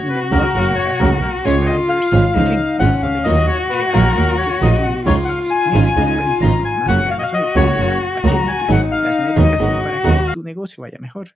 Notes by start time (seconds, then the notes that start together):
Already playing: F#4
0.09 B4
0.31 C#2 C#3 F#3 A#3 C#4 F#4 A#4
0.54 F#1 C#3 F#3 A#3 C#4 F#4
0.75 C#5
0.99 C#2 C#3 F#3 A#3 C#4 F#4 A#4
1.22 B1 A#4
1.45 C#2 C#3 F3 G#3 C#4 F4 C#5
1.66 D#5
1.89 F5
2.12 G#1 C#3 F3 G#3 C#4 F4
2.34 C#2 C#3 F3 G#3 C#4 D#4 F4
2.79 G#1 C#3 F3 G#3 C#4 F4 F#5
3.02 C#2 F5
3.24 D#2 D#3 F#3 A#3 D#4 F4 F#4 D#5
3.47 C#5
3.70 B4
3.93 A#1 D#3 F#3 A#3 D#4 F4 A#4
4.15 D#2 D#3 F#3 A#3 D#4 F4
4.38 C#5
4.61 A#1 D#3 F#3 A#3 D#4 F4 D#5
4.82 F#5
5.06 C#2 C#3 F3 G#3 C#4 D#4 F4 C#5
5.25 F5 F#5
5.50 G#5
5.74 G#1 C#3 F3 G#3 C#4 D#4 F4
5.96 C#2 C#3 F3 G#3 C#4 D#4 F4
6.19 F4
6.41 G#1 C#3 F3 G#3 C#4 D#4 F4 A#5
6.65 G#5
6.86 F#1 C#3 F#3 A#3 C#4 F#4 F#5
7.11 F5
7.19 D#5
7.23 F5
7.34 D#5
7.55 C#2 C#3 F#3 A#3 C#4 F#4 C#5
7.78 F#1 C#3 F#3 A#3 C#4 F#4
8.23 C#2 C#3 F#3 A#3 C#4 F#4 A#5
8.48 G#5
8.68 G#1 D#3 F#3 G#3 B3 D#4 F#4 G#4
8.72 F#5
8.92 F5
9.36 D#2 D#3 F#3 G#3 B3 D#4 F#4 G#4 D#5
9.59 G#1 D#3 F#3 G#3 B3 D#4 F#4 G#4
10.03 D#2 D#3 F#3 G#3 B3 D#4 F#4 G#4 F#5
10.27 F5